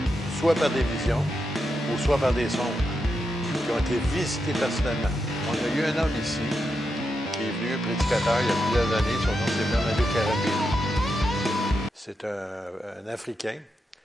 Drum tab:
CC |----------------|----------------|----------------|----------------|
HH |o---o---o---o---|o---o---o---o---|o---o---o---o---|o---o-----------|
SD |----o-------o---|----o------oo---|----o------oo---|----o-----------|
BD |o-----o-o-------|o-o---o-o-----o-|o-----o-o-------|o---------------|

CC |x---------------|----------------|
HH |----o---o---o---|o---o---o---o---|
SD |----o-------o---|----o----o-oo---|
BD |o-----o-o-o---o-|o-----o-o-o---o-|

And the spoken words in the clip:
soit par des visions ou soit par des songes, qui ont été visités personnellement. On a eu un homme ici qui est venu, un prédicateur, il y a plusieurs années. Son nom, c'est Mamadou Karambiri. C'est un, Africain,